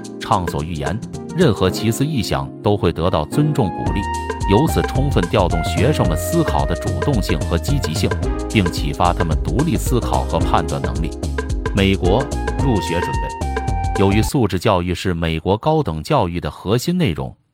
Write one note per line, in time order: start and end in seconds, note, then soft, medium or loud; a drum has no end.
0.00 1.63 A#2 medium
0.00 1.64 G#3 medium
0.00 1.10 C4 medium
0.00 1.14 D#4 medium
0.00 1.11 F4 medium
0.00 1.12 G4 medium
0.04 shaker medium
0.21 shaker medium
0.32 shaker medium
0.47 cross-stick medium
0.47 high conga medium
0.47 shaker soft
0.59 shaker medium
0.75 shaker medium
0.86 cross-stick medium
0.86 high conga medium
0.86 shaker medium
1.02 high conga medium
1.02 shaker medium
1.13 1.29 A#3 medium
1.13 1.29 G4 medium
1.13 low conga medium
1.13 shaker medium
1.29 1.56 A#4 medium
1.29 high conga medium
1.29 shaker medium
1.41 low conga medium
1.41 shaker medium
1.57 1.83 A#3 medium
1.57 1.83 G4 medium
1.57 shaker medium
1.67 3.28 C#3 medium
1.67 3.28 G#3 medium
1.67 3.29 C4 medium
1.67 3.30 D#4 medium
1.71 1.77 E4 medium
1.78 3.32 F4 medium
3.05 3.30 A#5 medium
3.31 3.86 A#2 medium
3.31 3.86 G#3 medium
3.31 3.87 B3 medium
3.31 3.87 D4 medium
3.31 3.87 F4 medium
3.31 3.83 G#5 medium
3.60 3.88 G#5 loud
3.85 4.64 D#2 loud
3.85 5.73 A#3 medium
3.85 5.73 C4 medium
3.85 5.74 F4 medium
3.85 4.41 A#5 loud
3.85 kick loud
3.85 shaker medium
3.89 5.75 G4 medium
4.03 shaker medium
4.14 open hi-hat medium
4.14 shaker loud
4.30 cross-stick medium
4.30 shaker medium
4.41 4.67 A#5 loud
4.41 kick loud
4.41 shaker medium
4.57 shaker medium
4.68 4.93 C2 medium
4.68 5.19 G5 medium
4.68 open hi-hat soft
4.68 shaker medium
4.84 cross-stick loud
4.84 shaker medium
4.95 5.35 F2 loud
4.95 kick loud
4.95 shaker medium
5.11 kick medium
5.11 shaker medium
5.23 cross-stick loud
5.23 open hi-hat medium
5.23 shaker medium
5.39 5.49 A#1 medium
5.39 shaker medium
5.50 5.79 F5 loud
5.50 kick loud
5.50 shaker medium
5.66 5.76 D#2 medium
5.66 shaker medium
5.76 6.02 F2 loud
5.76 7.91 C4 medium
5.76 7.91 D#4 medium
5.76 7.92 F#4 medium
5.76 7.96 D#5 loud
5.76 open hi-hat medium
5.76 shaker loud
5.80 7.93 A4 medium
5.93 shaker medium
6.05 6.44 F2 loud
6.05 kick loud
6.05 shaker medium
6.21 shaker medium
6.32 open hi-hat medium
6.32 shaker loud
6.48 6.83 C2 loud
6.48 cross-stick loud
6.48 shaker medium
6.59 kick loud
6.59 shaker medium
6.75 shaker medium
6.86 7.26 F2 loud
6.86 open hi-hat soft
6.86 shaker medium
7.02 cross-stick loud
7.02 shaker soft
7.13 kick loud
7.13 shaker medium
7.29 kick medium
7.29 cross-stick loud
7.29 shaker medium
7.41 7.66 D#2 loud
7.41 7.67 A5 medium
7.41 open hi-hat medium
7.41 shaker medium
7.57 shaker medium
7.68 7.93 F2 loud
7.68 7.94 F5 medium
7.68 kick loud
7.68 shaker medium
7.84 cross-stick medium
7.84 shaker medium
7.95 8.10 F2 loud
7.95 8.21 F5 medium
7.95 open hi-hat medium
7.95 shaker loud
8.11 8.22 D#2 medium
8.11 cross-stick loud
8.11 shaker medium
8.21 9.01 A#1 loud
8.21 10.09 C4 medium
8.21 8.30 C#4 medium
8.21 9.84 G4 medium
8.21 kick loud
8.21 shaker medium
8.26 9.86 D#4 medium
8.26 9.85 G#4 loud
8.39 shaker medium
8.50 open hi-hat medium
8.50 shaker loud
8.66 cross-stick loud
8.66 shaker medium
8.77 kick loud
8.77 shaker medium
8.93 shaker medium
9.05 9.29 G#1 medium
9.05 open hi-hat soft
9.05 shaker medium
9.20 cross-stick loud
9.20 shaker soft
9.32 9.71 C2 loud
9.32 kick loud
9.32 shaker medium
9.48 kick medium
9.48 shaker medium
9.59 cross-stick medium
9.59 open hi-hat medium
9.59 shaker loud
9.75 9.85 G1 medium
9.75 shaker medium
9.86 10.02 A#4 medium
9.86 kick loud
9.86 shaker medium
10.02 10.13 A#1 loud
10.02 10.14 D#4 medium
10.02 10.13 C5 medium
10.02 shaker medium
10.13 10.38 C2 medium
10.13 10.29 G4 medium
10.13 10.29 D#5 medium
10.13 open hi-hat medium
10.13 shaker loud
10.29 10.56 A#4 medium
10.29 shaker medium
10.39 10.80 C#2 loud
10.39 12.00 C4 medium
10.39 12.01 D#4 medium
10.39 12.02 F4 medium
10.39 kick loud
10.39 shaker medium
10.44 12.03 G#4 loud
10.57 shaker medium
10.69 open hi-hat medium
10.69 shaker loud
10.84 11.19 C2 loud
10.84 cross-stick medium
10.84 shaker medium
10.95 kick loud
10.95 shaker medium
11.12 shaker medium
11.23 11.62 C#2 loud
11.23 open hi-hat soft
11.23 shaker medium
11.38 cross-stick loud
11.38 shaker medium
11.50 kick loud
11.50 shaker medium
11.66 kick medium
11.66 cross-stick loud
11.66 shaker medium
11.77 12.06 C2 medium
11.77 open hi-hat medium
11.77 shaker medium
11.93 shaker medium
12.04 12.29 A#1 loud
12.04 12.59 B3 medium
12.04 12.59 D4 medium
12.04 12.58 F4 medium
12.04 12.60 G#4 medium
12.04 kick loud
12.04 shaker medium
12.20 cross-stick medium
12.20 shaker medium
12.32 12.46 A#1 medium
12.32 12.61 G#5 medium
12.32 open hi-hat medium
12.32 shaker loud
12.48 12.58 G#1 medium
12.48 cross-stick loud
12.48 shaker medium
12.57 13.37 D#2 loud
12.57 14.29 C4 medium
12.57 14.29 F4 medium
12.57 14.29 G4 medium
12.57 13.43 A#5 loud
12.57 kick loud
12.57 shaker medium
12.62 14.29 A#4 medium
12.76 shaker medium
12.87 open hi-hat medium
12.87 shaker loud
13.02 cross-stick loud
13.02 shaker medium
13.13 kick loud
13.13 shaker medium
13.30 shaker medium
13.41 13.66 C2 medium
13.41 14.25 G5 loud
13.41 open hi-hat soft
13.41 shaker medium
13.57 cross-stick loud
13.57 shaker medium
13.68 14.07 F2 loud
13.68 kick loud
13.68 shaker medium
13.84 kick medium
13.84 shaker medium
13.95 cross-stick medium
13.95 open hi-hat medium
13.95 shaker medium
14.11 14.22 A#1 medium
14.11 shaker medium
14.23 14.29 A5 loud
14.23 kick loud
14.23 shaker medium